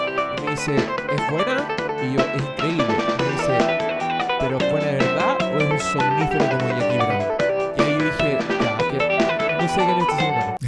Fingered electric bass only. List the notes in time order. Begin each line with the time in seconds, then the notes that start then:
Already playing: C2
0.38 D2
0.77 D2
1.18 D2
1.79 D2
2.17 D2
2.59 D2
3.19 E2
3.79 E2
4.01 E2
4.60 F#2
5.20 F#2
5.40 F#3
5.60 F#2
6.00 G2
6.59 G2
6.79 G2
7.39 C2
8.00 C2
8.19 C3
8.39 C2
8.80 E2
9.39 E2
9.60 E2
10.20 F#2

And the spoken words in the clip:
Y me dice, ¿es buena? Y yo, es increíble. Y me dice, ¿pero es buena de verdad o es un somnífero como Jackie Brown? Y ahí yo dije, ya, que no sé quién es este ser humano.